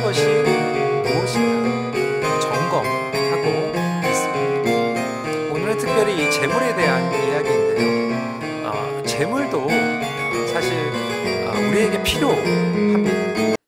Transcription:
harpsichord
Already playing: A#3 A#4
0.15 D3 G#4
0.45 D#3 A#3 F#4
0.74 C#3
1.04 B2 A#4
1.34 A#2 G#4
1.64 B2
1.93 C#3 F#4
2.22 D#3 C4 D#5
2.52 C#3 C5
2.82 C3 C6
3.13 C#3 C#4 A#5
3.43 D#3
3.74 F3 G#5
4.02 D#3 C4 F#5
4.34 C#3
4.64 A#2 F5
4.95 C3 D#5
5.24 D#3
5.55 C#3
5.86 E3 C4 E5
6.17 D3 D5
6.48 E3 C5
6.80 F3 C4 A#4
7.11 C#3 A4
7.44 C3 A4
7.76 A#2 C#4 A#4
8.10 C3
8.41 D#3
8.73 C#3
9.05 A#2
9.37 C3
9.68 D#3 A#3 F#5
10.01 C#3 F5
10.17 C#5
10.31 A#2 D#5
10.48 B4
10.61 B2 B3 C#5
10.92 A#2 B4
11.10 G#4
11.24 F#2 A#4
11.53 G#2 B3 G#4
11.82 F#2
12.13 D#2 B4
12.29 G#4
12.44 F2 A#4
12.74 G#2
13.04 F#2 G#4
13.35 A2 D#4 D#5

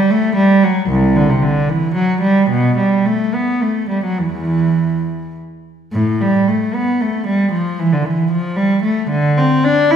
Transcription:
cello
Already playing: G3
0.10 A3
0.36 G3
0.63 F#3
0.90 C2
1.16 D3
1.30 C3
1.42 D3
1.69 E3
1.95 F#3
2.22 G3
2.50 B2
2.77 G3
3.06 A3
3.34 B3
3.61 A3
3.89 G3
4.04 F#3
4.18 E2 E3
5.93 A2
6.21 G3
6.48 A3
6.74 B3
7.01 A3
7.27 G3
7.52 F3
7.79 E3
7.92 D3
8.04 E3
8.32 F3
8.56 G3
8.83 A3
9.10 D3
9.37 C4
9.64 D4
9.91 E4

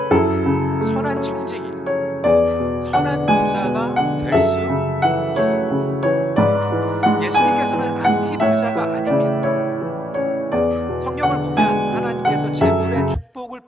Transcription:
grand piano
Already playing: C#3 A3 C#4 A4 B4 C#5
0.11 F#2 E4 A4
0.46 C#3
0.81 A3
1.17 C#4
1.86 C#5
2.24 E2 G#4 D5
2.60 B2
2.93 D3 F#5
3.28 G#3 G#5
3.64 B2
3.96 D3 F#5
4.32 F#2 A4 E5
4.69 C#3
5.02 E3 F#5
5.36 A3 C#5
5.71 C#3
6.03 E3 C#5
6.36 G#2 B4 D5
6.72 E3
7.03 G#3 F#5
7.34 G#5
7.40 B3
7.73 E3
8.05 G#3 F#5
8.40 A2 C#5 E5
8.75 E3
9.07 C#3 D5
9.43 E4 C#5
9.81 E3
10.14 C#4 C#5
10.52 E2 G#4 D5
10.89 B2
11.23 D3 F#5
11.57 G#3 G#5
11.93 B2
12.25 D3 F#5
12.61 F#2 A4 E5
12.96 C#3

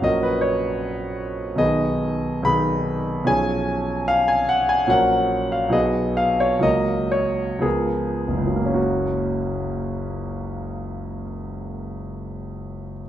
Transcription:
grand piano
0.02 A#1 F#3 C#4 A#4 D#5
0.23 B4
0.41 C#5
1.56 B1 D#3 B3 G#4 D#5
2.43 B1 D#3 B3 G#4 B5
3.24 B1 F3 C#4 G#4 G#5
4.08 F5
4.28 G#5
4.49 F#5
4.69 G#5
4.87 A#1 F#3 C#4 A#4 F#5
5.52 F5
5.69 B1 F#3 B3 G#4 D#5
6.17 F5
6.40 C#5
6.59 C#2 F#3 A#3 A#4 D#5
7.12 C#5
7.59 C#2 F3 B3 G#4 A#4
8.28 F#1
8.38 C#2
8.47 F#3
8.56 A#3
8.66 C#4
8.74 F#4

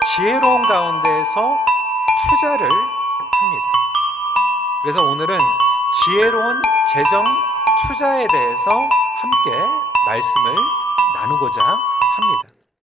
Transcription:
synth bell
0.02 A5
0.43 B5
0.64 C#6
1.05 A5
1.67 B5
2.08 A5
2.29 B5
2.70 C#6
3.33 B5
3.74 C#6
3.95 D6
4.36 B5
4.98 C#6
5.39 B5
5.60 C#6
6.02 D6
6.22 G6
6.64 A5
7.05 B5
7.26 C#6
7.67 A5
8.29 B5
8.70 A5
8.91 B5
9.32 C#6
9.95 B5
10.36 C#6
10.57 D6
10.98 B5
11.60 C#6
12.02 B5
12.22 C#6

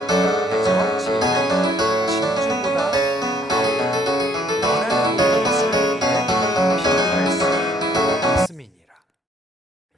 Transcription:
harpsichord
0.09 F#2 D4 A4 F#5
0.24 G#2
0.52 A2
0.65 F#2 C#4
0.80 G#2
1.06 A2
1.21 B2 B3 G#4 G#5
1.35 C#4
1.50 F#2 D4
1.64 E4
1.79 A2 F#4 C#5 F#5
2.08 E4
2.22 D4
2.37 C#4
2.50 B3
2.64 C#4
2.79 D4
2.93 C#3 C#4 C#5 A5
3.22 B3
3.50 A2 C#4 F#4 A4
3.64 G#4
3.79 B2
3.93 A4
4.06 C#3 F#4
4.20 G#4
4.34 E3
4.49 A4
4.63 D3 A3 F#4 B4
4.90 B2 D4 F#4
5.05 E4
5.18 C#3 G#3 F4 C#5
5.33 A3
5.45 D3 B3 B4
5.59 A3
5.73 C#3 G#3 C#5
6.01 B2 C#4 F5
6.15 B3
6.28 A2 A3 F#4 F#5
6.42 G#3
6.56 C#3 F#3
6.70 E3
6.84 E2 G#3 C#4 G#5
6.91 F#5
6.98 D#4 G#5
7.12 F#2
7.26 E4
7.40 G#2 E3 C#4
7.52 D#4
7.81 E4
7.95 A2 C#3 F#4 E5
8.09 D#3
8.22 B2 E3 C#4
8.37 F#3

